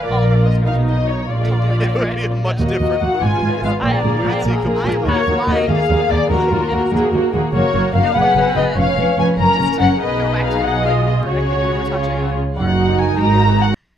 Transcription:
<<
  \new Staff \with { instrumentName = "Violin section" } { \time 6/8 \key ees \minor \tempo 4. = 96 f'4. dis'4. | f'2~ f'8 r8 | ees''4 ges''8 aes''4 f''8 | bes'2~ bes'8 r8 |
des''4 ees''8 f''4 d''8 | bes'2~ bes'8 r8 | \key fis \major cis''4 eis''8 fis''4 dis''8 | eis''4 gis''8 ais''4 fis''8 |
dis''4 eis''8 fis''8 eis''8 dis''8 | cis''2~ cis''8 r8 | ais'2. | }
  \new Staff \with { instrumentName = "Viola section" } { \time 6/8 \key ees \minor << { bes'4. dis'4. | f'2~ f'16 r8. | ges'4. f'4. | d''4. bes'4.~ |
bes'4. aes'4. | ges'8 f'8 ges'8 aes'8 ges'8 aes'8 | \key fis \major ais'4. b'4. | cis''4. ais'4. |
b'4. dis''4. | cis''2~ cis''16 r8. | fis'4. fis'4. | } \\ { r2. | r2. | r2. | r2. |
r2. | r2. | r2. | r2. |
r2. | r2. | dis'2. | } >> }
  \new Staff \with { instrumentName = "Violin section" } { \time 6/8 \key ees \minor << { d''4 ees''8 f''8 dis''8 des''8 | d''2~ d''8 r8 | ges'8 ges'8 ges'8 f'8 f'8 f'8 | aes'8 aes'8 aes'8 aes'8 aes'8 aes'8 |
ges'8 ges'8 ges'8 aes'8 aes'8 aes'8 | ges'8 ges'8 ges'8 ges'8 ges'8 ges'8 | \key fis \major fis'8 fis'8 fis'8 gis'8 gis'8 gis'8 | b'8 b'8 b'8 ais'8 ais'8 ais'8 |
gis'2. | gis'4. gis'4 r8 | fis''4 gis''8 ais''4 fis''8 | } \\ { r2. | r2. | bes8 bes8 bes8 ces'8 ces'8 ces'8 | bes8 bes8 bes8 bes8 bes8 bes8 |
bes8 bes8 bes8 bes8 bes8 bes8 | bes8 bes8 bes8 bes8 bes8 bes8 | ais8 ais8 ais8 b8 b8 b8 | cis'8 cis'8 cis'8 cis'8 cis'8 cis'8 |
dis'2 eis'4 | fis'4. eis'4 r8 | r2. | } >> }
  \new Staff \with { instrumentName = "Cello section" } { \clef bass \time 6/8 \key ees \minor bes,4. b,4. | bes,2~ bes,8 r8 | ees,8 ees,8 ees,8 aes,8 aes,8 aes,8 | bes,8 bes,8 bes,8 bes,8 bes,8 bes,8 |
ees,8 ees,8 ees,8 ees,8 ees,8 ees,8 | ees,8 ees,8 ees,8 ees,8 ees,8 ees,8 | \key fis \major fis,8 fis,8 fis,8 fis,8 fis,8 fis,8 | eis,8 eis,8 eis,8 fis,8 fis,8 fis,8 |
b,2. | cis2~ cis8 r8 | fis,4. gis,4. | }
  \new Staff \with { instrumentName = "Double bass section" } { \clef bass \time 6/8 \key ees \minor bes,,4. b,,4. | bes,,2~ bes,,8 r8 | ees,8 ees,8 ees,8 aes,,8 aes,,8 aes,,8 | bes,,8 bes,,8 bes,,8 bes,,8 bes,,8 bes,,8 |
ees,8 ees,8 ees,8 ees,8 ees,8 ees,8 | ees,8 ees,8 ees,8 ees,8 ees,8 ees,8 | \key fis \major fis,,8 fis,,8 fis,,8 fis,,8 fis,,8 fis,,8 | eis,,8 eis,,8 eis,,8 fis,,8 fis,,8 fis,,8 |
b,,2. | cis,2~ cis,8 r8 | fis,,4. gis,,4. | }
>>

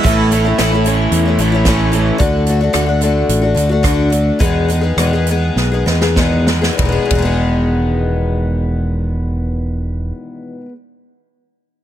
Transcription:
<<
  \new Staff \with { instrumentName = "Harmonica" } { \time 4/4 \key e \major \tempo 4 = 101 e'4 r2. | r1 | r1 | r1 |
r1 | }
  \new Staff \with { instrumentName = "Overdriven electric guitar" } { \time 4/4 \key e \major a,8 a8 e'8 cis'8 e8 a8 cis'8 e8 | r1 | r1 | r1 |
r1 | }
  \new Staff \with { instrumentName = "Twelve-string acoustic guitar" } { \time 4/4 \key e \major <a, e a cis' e'>8 <e a cis' e'>16 <a cis' e'>16 <a, e a cis' e'>16 <a cis' e'>16 <e a cis' e'>8. <a cis' e'>16 <e a cis' e'>16 <a cis' e'>16 <a, e a cis' e'>8 <e a cis' e'>8 | <d a d' fis'>8 <d a d' fis'>16 <a d' fis'>16 <d a d' fis'>16 <a d' fis'>16 <d a d' fis'>8. <a d' fis'>16 <d a d' fis'>16 <a d' fis'>16 <d a d' fis'>8 <d a d' fis'>8 | <e, b, dis gis b gis'>8 <dis gis b gis'>16 <dis gis b gis'>16 <e, b, dis gis b gis'>16 <dis gis b gis'>16 <dis gis b gis'>8. <dis gis b gis'>16 <dis gis b gis'>16 <dis gis b gis'>16 <e, b, dis gis b gis'>8 <dis gis b gis'>16 <dis gis b gis'>16 | <e, b, dis gis b gis'>16 r16 <e, b, dis gis b gis'>2.~ <e, b, dis gis b gis'>8~ |
<e, b, dis gis b gis'>1 | }
  \new Staff \with { instrumentName = "Fingered electric bass" } { \clef bass \time 4/4 \key e \major a,,4 a,,4 e,8 a,,4. | d,4 d,4 a,,8 d,4. | e,4 e,4 b,,8 e,4. | e,,8 e,,2.~ e,,8~ |
e,,1 | }
  \new DrumStaff \with { instrumentName = "Drums" } \drummode { \time 4/4 <hh bd>8 hh8 <hh sn>8 hh8 hh8 hh8 <hh bd sn>8 hh8 | <hh bd>8 hh8 <hh ss>8 hh8 hh8 hh8 <hh bd ss>8 hh8 | <hh bd>8 hh8 <hh ss>8 hh8 sn8 sn16 sn16 <bd sn>8 sn16 sn16 | <bd cymr>8 <bd cymr>8 r4 r4 r4 |
r4 r4 r4 r4 | }
>>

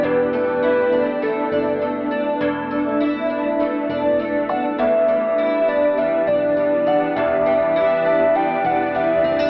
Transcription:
<<
  \new Staff \with { instrumentName = "Soft synth lead" } { \time 4/4 \key e \minor \tempo 4 = 101 b'2 a'4. r8 | r2 r8 d''4 fis''8 | e''4. d''8 e''8 d''4 fis''8 | e''4. e''8 g''8 fis''8 e''4 | }
  \new Staff \with { instrumentName = "Twelve-string acoustic guitar" } { \time 4/4 \key e \minor e,8 a8 e'8 d'8 a8 d'8 a8 d'8 | e,8 a8 e'8 d'8 a8 d'8 a8 d'8 | e,8 g8 e'8 d'8 g8 d'8 g8 d'8 | e,8 g8 e'8 d'8 g8 d'8 g8 c'16 d'16 | }
  \new Staff \with { instrumentName = "Ambient pad" } { \time 4/4 \key e \minor << { r1 | r1 | <e g'>1~ | <e g'>1 | } \\ { <a b d'>1~ | <a b d'>1~ | <a b d'>1~ | <a b d'>1 | } >> }
  \new Staff \with { instrumentName = "Picked electric bass" } { \clef bass \time 4/4 \key e \minor e,,2~ e,,8 fis,,4. | e,,2~ e,,8 e,,4 fis,,8 | e,,2~ e,,8 b,,4. | e,,2~ e,,8 e,,4 fis,,8 | }
>>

